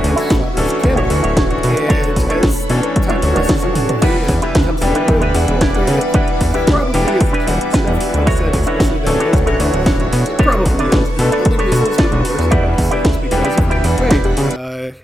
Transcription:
Already playing: E3 A3 C#4 D4 F#4 E5 C#6
0.04 D2, open hi-hat
0.16 E3 A3 C#4 D4 E4 F#4 A4, closed hi-hat
0.30 A1, kick, snare, closed hi-hat
0.56 D1 E3 A3 C#4 D4 A4, muted clean electric guitar stroke, open hi-hat
0.70 closed hi-hat
0.83 D2, kick, closed hi-hat
0.96 A1 E4 F#4 C#5, closed hi-hat
1.10 D2 E3 A3 C#4 D4 F#4, open hi-hat
1.23 D1 E4 F#4 C#5, closed hi-hat
1.37 kick, snare, closed hi-hat
1.50 E3 A3 C#4 D4 F#4, closed hi-hat
1.63 B2, open hi-hat
1.76 muted clean electric guitar stroke, closed hi-hat
1.88 D3 A3 B3 D4 F#4 A4 C#5 B5, kick, closed hi-hat
2.04 closed hi-hat
2.16 B1, kick, open hi-hat
2.29 A1 D3 A3 B3 C#4 D4 E4 A4 C#5, closed hi-hat
2.43 A1, kick, snare, closed hi-hat
2.57 closed hi-hat
2.69 B2 E3 A3 C#4 D4 A4, muted clean electric guitar stroke, open hi-hat
2.83 cross-stick, closed hi-hat
2.96 F#4 A5, kick, closed hi-hat, high tom
3.09 D4 F#4 C#5, closed hi-hat, high tom
3.22 D2 E3 A3 D4 F#4 C#5, open hi-hat
3.35 D1 D4 F#4 C#5, closed hi-hat, mid tom
3.49 kick, snare, closed hi-hat, mid tom
3.62 E3 A3 D4 F#4 C#5, cross-stick, closed hi-hat
3.75 mid tom, open hi-hat
3.89 muted clean electric guitar stroke, cross-stick, closed hi-hat, mid tom
4.01 E3 G3 B3 D4 E4 G4 B4 E5 F#5 D6, kick, closed hi-hat, crash
4.28 E2, muted clean electric guitar stroke, kick, open hi-hat
4.42 E3 G3 B3 D4 E4 G4 B4, closed hi-hat
4.55 D2, kick, snare, closed hi-hat
4.81 E1 E3 G3 B3 D4 G4, open hi-hat
4.95 D4 E4 G4 B4, closed hi-hat
5.08 E2, kick, closed hi-hat
5.21 D2 D4 E4 G4 B4, closed hi-hat
5.34 E2 E3 G3 B3 D4 F#5, open hi-hat
5.48 E1, muted clean electric guitar stroke, closed hi-hat
5.61 D4 E4 G4 D5, kick, snare, closed hi-hat
5.74 E3 G3 B3 D4 F#5, closed hi-hat
5.87 C#3, open hi-hat
6.01 muted clean electric guitar stroke, closed hi-hat
6.14 E3 G3 B3 D4 E4 G4 B4 F#5, kick, closed hi-hat
6.28 closed hi-hat
6.40 E2, muted clean electric guitar stroke, kick, open hi-hat
6.54 D2 E3 G3 B3 D4 E4 G4 B4, closed hi-hat
6.67 D2, kick, snare, closed hi-hat
6.94 E1 E3 G3 B3 D4 G4, open hi-hat
7.07 D4 E4 G4 A4, closed hi-hat
7.21 kick, closed hi-hat
7.33 D4 E4 G4 B4, closed hi-hat
7.47 E1 E3 G3 B3 D4 F#5, open hi-hat
7.60 muted clean electric guitar stroke, closed hi-hat
7.73 D4 E4 G4 B4, kick, snare, closed hi-hat
7.87 E2 E3 G3 B3 D4 F#5, closed hi-hat
8.00 open hi-hat
8.13 D2, muted clean electric guitar stroke, closed hi-hat
8.26 E3 A3 D4 E4 F#4 C#5 F#5, kick, closed hi-hat
8.53 D2, muted clean electric guitar stroke, kick, open hi-hat
8.66 E3 A3 C#4 D4 E4 F#4 C#5, closed hi-hat
8.80 A1, kick, snare, closed hi-hat
9.06 D1 E3 A3 D4 A4 C#5, open hi-hat
9.20 D4 E4 F#4 C#5, closed hi-hat
9.33 D2, kick, closed hi-hat
9.46 A1 D4 E4 F#4 C#5, closed hi-hat
9.59 D2 E3 A3 D4 F#4 C#5, open hi-hat
9.73 D1, muted clean electric guitar stroke, closed hi-hat
9.86 D4 E4 F#4 C#5, kick, snare, closed hi-hat
10.00 E3 A3 D4 F#4 C#5, closed hi-hat
10.13 B2, open hi-hat
10.26 muted clean electric guitar stroke, closed hi-hat
10.38 D3 A3 B3 D4 F#4 A4 B4 C#5 A5 C#6, kick, closed hi-hat
10.52 closed hi-hat
10.65 B1, muted clean electric guitar stroke, kick, open hi-hat
10.79 A1 D3 A3 B3 C#4 D4 E4 A4 B4 D5, closed hi-hat
10.92 A1, kick, snare, closed hi-hat
11.19 B2 D3 A3 B3 A4, open hi-hat
11.32 D4 A4 B4 D5, closed hi-hat
11.45 kick, closed hi-hat
11.58 D4 A4 B4 C#5, closed hi-hat
11.72 B2 D3 A3 B3 F#4, open hi-hat
11.85 muted clean electric guitar stroke, closed hi-hat
11.98 D4 A4 B4 D5, kick, snare, closed hi-hat
12.12 B1 D3 A3 B3 F#4, closed hi-hat
12.25 open hi-hat
12.37 E2, muted clean electric guitar stroke, closed hi-hat
12.51 E3 G3 B3 D4 E4 G4 B4 D5 E5 F#5, kick, closed hi-hat
12.78 E2, muted clean electric guitar stroke, kick, open hi-hat
12.90 E3 G3 B3 D4 E4 G4 B4 D5, closed hi-hat
13.05 D2, kick, snare, closed hi-hat
13.31 E1 E3 G3 B3 D4 G4, open hi-hat
13.44 E4 G4 B4 D5, closed hi-hat
13.58 E2, kick, closed hi-hat
13.70 D2 E4 G4 B4 D5, closed hi-hat
13.84 E2 E3 G3 B3 D4 F#5, open hi-hat
13.97 E1, muted clean electric guitar stroke, closed hi-hat
14.10 E4 G4 B4 D5, kick, snare, closed hi-hat
14.24 E3 G3 B3 D4 G4 F#5, closed hi-hat
14.37 C#3 G4, open hi-hat
14.50 muted clean electric guitar stroke, closed hi-hat

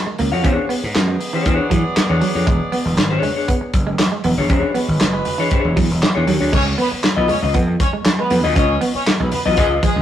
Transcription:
Already playing: A#3 F#4 C#5
0.07 G#3
0.19 C#2 A#3, open hi-hat
0.32 F2 F#4 C#5 F5
0.44 E2 B3 C#4 D4 G#4 C#5 D5, kick, closed hi-hat
0.57 muted clean electric guitar stroke
0.69 B3, open hi-hat
0.84 G#2
0.95 F#2, snare, clap, closed hi-hat
1.08 G#3
1.20 muted clean electric guitar stroke, open hi-hat
1.33 E3 D4 G#4 C#5
1.46 E2 D4 G#4 C#5, kick, closed hi-hat
1.70 E3 F#3, kick, closed hi-hat
1.96 muted slap bass stroke, snare, clap, closed hi-hat
2.09 E2 D4 G#4 C#5
2.21 F#3, open hi-hat
2.35 F2 D4 G#4 C#5
2.47 E1 G#3, kick, closed hi-hat, muted conga
2.72 B3, open hi-hat, muted conga
2.85 E1, muted clean electric guitar stroke
2.97 G#1, snare, clap, closed hi-hat, high conga
3.10 D4 G#4 C#5
3.22 G#3, open hi-hat, low conga
3.36 D4 G#4 C#5
3.48 B3, kick, closed hi-hat
3.61 muted clean electric guitar stroke
3.74 F#1, kick, closed hi-hat, muted conga
3.87 G#3
3.99 muted clean electric guitar stroke, snare, clap, closed hi-hat, high conga
4.12 G#3
4.24 E1 B3, open hi-hat, high conga
4.37 F1 D4 G#4 C#5
4.50 E1 G#3 C#4 D4 F#4 G#4 B4 C#5, kick, closed hi-hat, muted conga
4.63 muted clean electric guitar stroke
4.74 B3, open hi-hat, muted conga
4.88 G#1
5.00 F#1, snare, clap, closed hi-hat, high conga
5.13 G#3
5.25 muted clean electric guitar stroke, open hi-hat, low conga
5.38 E3 D4 G#4 C#5
5.51 D4 G#4 C#5, kick, closed hi-hat, muted conga
5.65 E1
5.76 E2 F#3, kick, open hi-hat, muted conga
5.91 E1
6.02 snare, clap, closed hi-hat, high conga
6.15 E2 D4 G#4 C#5
6.27 D#2 F#3, open hi-hat, high conga
6.40 D2 D4 G#4 C#5
6.53 C#2 G#3 C#4 C#5, kick, crash, muted conga
6.78 B3 B4, open hi-hat, muted conga
6.92 muted clean electric guitar stroke, muted slap bass stroke
7.03 snare, clap, closed hi-hat, high conga
7.16 B1 B3 F4 B4 D#5
7.28 G#3 C#4 C#5, open hi-hat, low conga
7.42 C#2 F4 B4 D#5
7.54 F2 B3, kick, closed hi-hat
7.68 muted clean electric guitar stroke
7.80 C#4 C#5, kick, closed hi-hat, muted conga, low conga
7.93 G#3
8.05 muted clean electric guitar stroke, snare, clap, closed hi-hat, high conga
8.19 G#3 B3 B4
8.30 F2 B3, open hi-hat, high conga
8.44 D2 F4 B4 D#5
8.56 C#2 C#4 F4 B4 C#5 D#5, kick, closed hi-hat, muted conga
8.69 muted clean electric guitar stroke
8.81 B3, open hi-hat, muted conga
8.95 C#4 C#5, muted slap bass stroke
9.07 snare, clap, closed hi-hat, high conga
9.20 B1 G#3 B3 B4
9.31 B3 B4, muted clean electric guitar stroke, open hi-hat, low conga
9.45 B1 E3 F4 B4 D#5
9.57 C#2 G#3 F4 G#4 B4 D#5, kick, closed hi-hat
9.83 F3 G#3 G#4, kick, closed hi-hat, muted conga
9.96 C#2

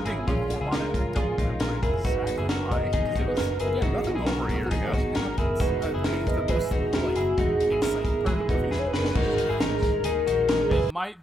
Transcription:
0.04 G#1 G#3 C#4 E4 F4 G#4 A#4, closed hi-hat
0.27 A#1 A#2 F3 G#3 C#4 F4 A#4, kick, closed hi-hat
0.48 G#3 C#4 F4 A#4, closed hi-hat
0.60 C#2 E4 G#4
0.71 G#3 C#4 F4 A#4, snare, closed hi-hat
0.93 G#3 C#4 F4 A#4, kick, closed hi-hat
1.15 A#2 F3 G#3 C#4 F4 G#4 A#4, kick, closed hi-hat
1.38 A#1 G#3 C#4 D#4 F4 A#4, kick, closed hi-hat
1.59 A#1 G#3 C#4 F4 A#4, snare, closed hi-hat
1.82 F1 G#3 C#4 E4 F4 G#4 A#4, kick, closed hi-hat
2.05 G#1 G#2 D#3 F#3 B3 D#4 F#4 G#4 B4, kick, closed hi-hat
2.26 F#3 B3 D#4 G#4, closed hi-hat
2.38 F#1 E4 G#4
2.48 F#3 B3 D#4 F#4 G#4 A#4, snare, closed hi-hat
2.71 F#3 B3 D#4 G#4 D#5, kick, closed hi-hat
2.93 G#2 D#3 F#3 B3 D#4 G#4 D#5, kick, closed hi-hat
3.15 G#1 F#3 B3 D#4 F#4 G#4, kick, closed hi-hat
3.28 B4
3.37 F#1 F#3 B3 D#4 F#4 G#4 A#4, snare, closed hi-hat
3.60 F#1 F#3 B3 D#4 E4 G#4 A#4, closed hi-hat
3.82 G#1 G#2 D#3 F#3 B3 D#4 F#4 G#4, kick, closed hi-hat
4.03 F#3 B3 D#4 G#4, closed hi-hat
4.15 B1 E4 G#4
4.26 F#3 B3 D#4 F#4 G#4 A#4, snare, closed hi-hat
4.48 F#3 B3 D#4 G#4, kick, closed hi-hat
4.70 G#2 D#3 F#3 B3 D#4 G#4, kick, closed hi-hat
4.93 G#1 F#3 B3 D#4 F#4 G#4, kick, closed hi-hat
5.15 G#1 F#3 B3 D#4 F#4 G#4 A#4, snare, closed hi-hat
5.37 F#1 F#3 B3 D#4 E4 G#4 A#4, kick, closed hi-hat
5.60 E1 E3 G#3 B3 D#4 F#4 G#4 B4, kick, closed hi-hat
5.82 B3 D#4 G#4, closed hi-hat
5.94 F#1 E4 G#4
6.04 G#3 B3 D#4 E4 G#4 A#4, snare, closed hi-hat
6.27 B3 D#4 G#4 D#5, kick, closed hi-hat
6.48 E3 G#3 B3 D#4 E4 G#4 B4, kick, closed hi-hat
6.71 E1 B3 D#4 F#4 G#4, kick, closed hi-hat
6.93 E1 G#3 B3 D#4 E4 F#4 G#4 A#4, snare, closed hi-hat
7.15 F#1 B3 D#4 E4 G#4, closed hi-hat
7.37 E1 E3 G#3 B3 D#4 F#4 G#4, kick, closed hi-hat
7.59 B3 D#4 G#4, closed hi-hat
7.71 G#1 E4 G#4
7.81 G#3 B3 D#4 E4 G#4 A#4, snare, closed hi-hat
8.04 B3 D#4 G#4, kick, closed hi-hat
8.25 E3 G#3 B3 D#4 E4 G#4, kick, closed hi-hat
8.48 E1 B3 D#4 F#4 G#4 B4, kick, closed hi-hat
8.70 E1 G#3 B3 D#4 E4 G#4, snare
8.79 C#5
8.87 B4
8.93 F#1 B3 D#4 G#4 B4, snare
8.97 A#4
9.05 B4, snare
9.15 G#1 G#2 D#3 G#3 D#4 F#4 G#4 A#4, kick, crash
9.37 G#3 D#4 G#4 A#4, closed hi-hat
9.49 G#1 E4 G#4
9.59 G#2 D#3 G#3 D#4 G#4 A#4, snare, closed hi-hat
9.81 G#3 D#4 G#4 A#4, kick, closed hi-hat
10.03 D#2 G#3 D#4 G#4 A#4, closed hi-hat
10.26 A#1 G#3 D#4 F#4 G#4 A#4, closed hi-hat
10.48 G#2 D#3 G#3 D#4 G#4 A#4, snare, closed hi-hat
10.70 F#1 G#3 D#4 E4 G#4 A#4 B4, kick, open hi-hat

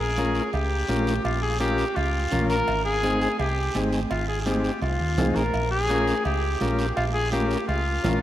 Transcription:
Already playing: A#1
0.00 G#4
0.17 C#4 F4 A#4, cowbell, high conga, short guiro
0.35 short guiro
0.53 C#2 G4, cowbell, high conga, long guiro
0.88 A#1 C#4 F4 A#4, cowbell, high conga, short guiro
1.07 short guiro
1.24 A#1 F4, cowbell, long guiro
1.42 G#4
1.60 C#4 F4 G4 A#4, cowbell, high conga, short guiro
1.78 short guiro
1.95 C#2 F4, cowbell, high conga, long guiro
2.31 A#1 C#4 F4 A#4, cowbell, high conga, low conga, short guiro
2.49 A#4, short guiro
2.68 G#1, cowbell, high conga, long guiro
2.85 G#4
3.03 C4 D#4 G#4, cowbell, high conga, short guiro
3.21 short guiro
3.39 C2 G4, cowbell, high conga, long guiro
3.75 G#1 C4 D#4 G#4, cowbell, high conga, short guiro
3.92 short guiro
4.11 G#1 F4, cowbell, high conga, long guiro
4.28 G#4
4.41 G#4
4.45 C4 D#4 G4 G#4, cowbell, high conga, short guiro
4.64 short guiro
4.82 C2 F4, cowbell, high conga, long guiro
5.00 D#2
5.18 C2 C4 D#4 G#4, cowbell, high conga, low conga, low timbale, short guiro
5.35 A#1 A#4, short guiro
5.54 A#1, cowbell, high conga, long guiro
5.71 G#4
5.90 C#4 F4 A#4, cowbell, high conga, short guiro
6.08 short guiro
6.25 C#2 G4, cowbell, long guiro
6.61 A#1 C#4 F4 A#4, cowbell, high conga, short guiro
6.79 short guiro
6.96 A#1 F4, cowbell, high conga, long guiro
7.14 G#4
7.32 C#4 F4 G4 A#4, cowbell, high conga, short guiro
7.51 short guiro
7.68 C#2 F4, cowbell, high conga, long guiro
8.03 A#1 C#4 F4 A#4, cowbell, high conga, low conga, low timbale, short guiro

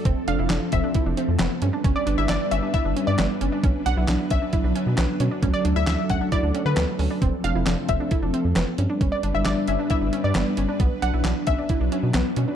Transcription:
Already playing: A4
0.05 F1 F3 C4, kick, closed hi-hat
0.28 F1 D4 F5, closed hi-hat
0.39 F1 E4
0.50 F1 D4, snare, clap, closed hi-hat
0.72 F1 C4 E5, kick, closed hi-hat
0.84 D4
0.94 E4, kick, closed hi-hat
1.06 F1 D4
1.17 C4, closed hi-hat
1.28 F2
1.39 F1 B3, snare, clap, closed hi-hat
1.62 G2 G3 C#4 D4 B4, closed hi-hat
1.73 D4
1.84 G1 C#4, kick, closed hi-hat
1.96 D5
2.07 G1 D4, closed hi-hat
2.18 G1 E4 E5
2.29 G1 D4 D5, snare, clap, closed hi-hat
2.51 G1 C#4 E5, closed hi-hat
2.63 D4
2.74 E4 E5, kick, closed hi-hat
2.85 G1 D4
2.96 C#4, closed hi-hat
3.07 G2 D5
3.19 G1 B3, snare, clap, closed hi-hat
3.41 G1 C#4, closed hi-hat
3.52 D4
3.64 B1 F#3 C#4 B4, kick, closed hi-hat
3.86 B1 D4 F#5, closed hi-hat
3.97 B1 E4
4.08 B1 D4, snare, clap, closed hi-hat
4.30 B1 C#4 E5, kick, closed hi-hat
4.42 D4
4.53 E4, kick, closed hi-hat
4.64 B1 D4
4.75 C#4, closed hi-hat
4.87 B2
4.98 B1 B3, snare, clap, closed hi-hat
5.20 B2 C#4, closed hi-hat
5.31 D4
5.42 D2 C#4 A4, kick, closed hi-hat
5.54 D5
5.65 D2 D4, closed hi-hat
5.76 D2 E4 E5
5.87 D2 D4 E5, snare, clap, closed hi-hat
6.10 D2 C#4 F#5, kick, closed hi-hat
6.21 D4
6.32 E4 D5, kick, closed hi-hat
6.43 D2 D4
6.54 C#4, closed hi-hat
6.66 D3 B4
6.77 D2 B3, snare, clap, closed hi-hat
6.99 D2 C#4, open hi-hat
7.10 D4
7.21 F1 F3 C4 A4, kick, closed hi-hat
7.44 F1 D4 F5, closed hi-hat
7.55 F1 E4
7.66 F1 D4, snare, clap, closed hi-hat
7.89 F1 C4 E5, kick, closed hi-hat
8.00 D4
8.11 E4, kick, closed hi-hat
8.22 F1 D4
8.34 C4, closed hi-hat
8.45 F2
8.56 F1 B3, snare, clap, closed hi-hat
8.78 G2 G3 C#4 D4 B4, closed hi-hat
8.90 D4
9.01 G1 C#4, kick, closed hi-hat
9.12 D5
9.23 G1 D4, closed hi-hat
9.34 G1 E4 E5
9.45 G1 D4 D5, snare, clap, closed hi-hat
9.68 G1 C#4 E5, closed hi-hat
9.79 D4
9.90 E4 E5, kick, closed hi-hat
10.02 G1 D4
10.13 C#4, closed hi-hat
10.24 G2 D5
10.35 G1 B3, snare, clap, closed hi-hat
10.57 G1 C#4, closed hi-hat
10.69 D4
10.80 B1 F#3 B3 D4, kick, closed hi-hat
11.02 B1 D4 F#5, closed hi-hat
11.14 B1 E4
11.25 B1 D4, snare, clap, closed hi-hat
11.47 B1 C#4 E5, kick, closed hi-hat
11.58 D4
11.69 E4, kick, closed hi-hat
11.81 B1 D4
11.92 C#4, closed hi-hat
12.03 B2
12.14 B1 B3, snare, clap, closed hi-hat
12.36 B2 C#4, closed hi-hat
12.48 D4

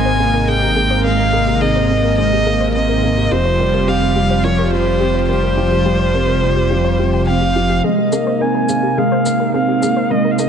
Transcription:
Already playing: G#1 C3 G#3 A#3 C4 D#4 A#4 G#5
0.05 C5
0.20 A#3 A#4
0.34 A#4
0.48 C4 G#4 G5
0.62 G4
0.76 A#3 G#4
0.90 C5
1.04 G#3 A#4 F5
1.19 A#4
1.33 A#3 G#4
1.47 G4
1.61 C4 G#4 D#5
1.76 C5
1.90 A#3 A#4
2.04 A#4
2.18 G#3 G#4 D#5
2.32 G4
2.46 A#3 G#4
2.61 C5
2.74 C4 A#4 D#5
2.89 A#4
3.03 A#3 G#4
3.17 G4
3.31 F1 F3 G3 F4 G4 C5
3.45 C5
3.60 G3 A#4
3.74 A#4
3.88 C4 G4 F5
4.02 G4
4.16 G3 G4
4.30 C5
4.44 F3 A#4 C#5
4.59 A#4
4.72 G3 G4 C5
4.87 G4
5.00 C4 G4
5.15 C5
5.29 G3 A#4 C5
5.43 A#4
5.57 F3 G4
5.71 G4
5.85 G3 G4
5.99 C5
6.14 C4 A#4
6.28 A#4
6.42 G3 G4
6.56 G4
6.70 F3 G4
6.85 C5
6.99 F3 G4
7.13 G5
7.27 C4 F5 G5
7.41 G4
7.56 F3 G4
7.69 G4
7.84 C3 G#3 A#3 D#4 G#4 A#4 D#5
7.98 G4
8.12 A#3 G#4, shaker
8.27 C5
8.41 C4 A#4 G#5
8.55 A#4
8.69 A#3 G#4, shaker
8.83 G4
8.98 G#3 G#4 F5
9.12 C5
9.26 A#3 A#4, shaker
9.40 A#4
9.54 C4 G#4 F5
9.68 G4
9.82 A#3 G#4, shaker
9.97 C5
10.10 G#3 A#4 C5 D#5
10.25 A#4
10.31 F5
10.39 A#3 G#4 D#5, shaker

